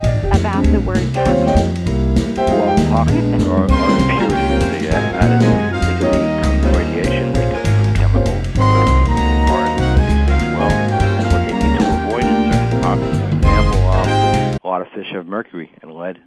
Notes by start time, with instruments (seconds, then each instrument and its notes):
0.03 upright bass A#1, grand piano D5, ride
0.13 upright bass G#1
0.23 upright bass F1, grand piano G4
0.33 upright bass F2, snare, hi-hat pedal, ride
0.53 grand piano G3 G#3 C4 D4, ride
0.63 upright bass D2, ride
0.74 upright bass A#1
0.85 upright bass G#1
0.95 upright bass C2, snare, hi-hat pedal, ride
1.14 grand piano G4 C5 D5 G5, ride
1.25 upright bass D#2, grand piano G3 C4 C#4 F4 C5 C#5 F5, ride
1.36 snare
1.46 grand piano G4 C#5 D#5 G5, snare
1.55 upright bass F2, snare, hi-hat pedal, ride
1.75 ride
1.86 upright bass C2, grand piano G3 A#3 E4, ride
2.16 upright bass E2, snare, hi-hat pedal, ride
2.35 grand piano G4 C5 E5 G5, muted upright bass stroke, ride
2.46 upright bass F2, grand piano G3 G#3 D#4, ride
2.51 grand piano F4 G#4 C5 F5
2.67 grand piano G4 G5
2.77 upright bass D#2, snare, hi-hat pedal, ride
2.96 ride
3.07 upright bass A#1, grand piano G#3 B3 D4, ride
3.38 upright bass F2, snare, hi-hat pedal
3.57 high tom
3.67 upright bass D#2, trombone section C#3 G3 C4, trumpet section A#4 F5 G5, kick, crash
3.72 trumpet section C6
3.87 grand piano G3 C4 C#4 F4 A#4, snare
3.98 upright bass C2, hi-hat pedal, ride
4.17 trombone section C#3 G3 A#3, saxophone section G3 C#4 F4 C5, trumpet section G4 C#5 F5 A#5, muted upright bass stroke
4.28 upright bass C#2, trombone section A#3 C#4 G4, trumpet section F4 A#4 C#5 G5, ride
4.49 grand piano G3 C4 C#4 F4 A#4
4.60 upright bass F2, saxophone section G3 C#4 F4 C5, hi-hat pedal, ride
4.71 snare
4.80 snare, ride
4.90 upright bass G#2, trombone section C3 D#3 G#3, saxophone section F#3 C4 F4 A#4, trumpet section F#4 C5 D#5 G#5, ride
5.10 trombone section F#3 C4 F4, trumpet section D#4 A#4 C5 F5, muted upright bass stroke
5.21 upright bass A#2, trombone section C4 D#4 F#4, trumpet section D#4 A#4 C5 F#5, hi-hat pedal, ride
5.40 trombone section C3 D#3 G#3, grand piano F#3 C4 D#4 F4 A#4, trumpet section F#4 C5 D#5 G#5, snare, ride
5.51 upright bass F#2
5.71 trombone section F#3 C4 F4, trumpet section D#4 A#4 C5 F5
5.81 upright bass F2, hi-hat pedal, ride
6.01 trombone section G3 A#3 D#4, grand piano A#3 C#4 F4 G4 C#5, trumpet section C#4 G4 A#4 D#5, ride
6.12 upright bass D#2, ride
6.42 upright bass C#2, hi-hat pedal, ride
6.62 saxophone section G3 C#4 F4 C5, grand piano A#3 C#4 F4 G4 C5, ride
6.73 upright bass D#2, ride
7.03 upright bass C2, grand piano A#3 C#4 F4 G4 C5, hi-hat pedal, ride
7.33 upright bass A#1, grand piano A#3 C#4 F4 G#4 C5, ride
7.53 saxophone section G#3 C#4 F4 A#4, muted upright bass stroke
7.64 upright bass G#1, hi-hat pedal, ride
7.84 ride
7.95 upright bass G1, ride
8.14 grand piano A#3 C#4 F4 G4 C5
8.25 upright bass F1, hi-hat pedal, ride
8.44 ride
8.55 upright bass G#1, trombone section D#3 F#3 C4, ride
8.59 trumpet section A#4 D#5 F#5 C6
8.75 saxophone section F#3 C4 F4 A#4
8.86 upright bass C2, snare, hi-hat pedal, ride
9.05 trombone section D#3 F#3 A#3, trumpet section F#4 C5 D#5 A#5, kick, ride
9.16 upright bass C#2, ride
9.46 upright bass D#2, grand piano A#3 D#4 F#4 C5 F5, hi-hat pedal, ride
9.66 ride
9.77 upright bass C2, trombone section C4 D#4 F#4, trumpet section D#4 A#4 C5 F#5, ride
9.96 trombone section C3 D#3 G#3, trumpet section F#4 C5 D#5 G#5, kick, crash
10.08 upright bass C#2, hi-hat pedal
10.26 saxophone section F#3 C4 F4 A#4, trombone section F#3 C4 F4, trumpet section D#4 A#4 C5 F5, ride
10.38 upright bass D#2, ride
10.57 trombone section C3 D#3 G#3, grand piano A#3 D#4 F#4 C5 F5, trumpet section F#4 C5 D#5 G#5
10.69 upright bass G#2, hi-hat pedal, ride
10.88 trombone section A#3 C#4 G4, trumpet section F4 A#4 G5, ride
10.92 trumpet section C#5
11.00 upright bass G2, saxophone section G3 C#4 F4 C5, ride
11.19 trombone section A#3 C#4 F4, trumpet section C#4, snare
11.23 trumpet section G4 A#4 F5
11.30 upright bass F2, hi-hat pedal, ride
11.49 trombone section C#3 G3 A#3, trumpet section G4 C#5 A#5, muted upright bass stroke, ride
11.53 trumpet section F5
11.61 upright bass C#2, ride
11.80 trombone section A#3 C#4 G4, trumpet section F4 A#4 C#5 G5, muted upright bass stroke, snare, ride
11.90 upright bass D#2, hi-hat pedal
12.10 trombone section A#3 D4 G4, trumpet section F4 A#4 D5 G5, ride
12.21 upright bass D2, saxophone section G3 D4 F4 A#4, grand piano A#3 D4 F4 G4 A#4, ride
12.51 upright bass A#1, saxophone section G3 D4 F4 A#4, hi-hat pedal, ride
12.71 grand piano A#3 C4 E4 G4 A#4, ride
12.81 upright bass C2, ride
12.92 upright bass A#1
13.01 upright bass G1, saxophone section G3 C4 E4 G4
13.12 upright bass G1, hi-hat pedal, mid tom
13.31 mid tom
13.42 upright bass F1, trombone section D#3 G#3 C4, trumpet section G#4 D#5 F5 C6, kick, crash
13.72 upright bass G1, hi-hat pedal, ride
13.92 saxophone section G#3 D#4 F4 C5, trombone section A#3, trumpet section G4 C5 D#5 A#5, ride
14.03 upright bass G#1, trombone section C4 D#4 G4, trumpet section F4 C5 D#5 G5, ride
14.22 grand piano G#3 D#4 F4 G4 C5
14.33 upright bass C2, hi-hat pedal, ride
14.52 ride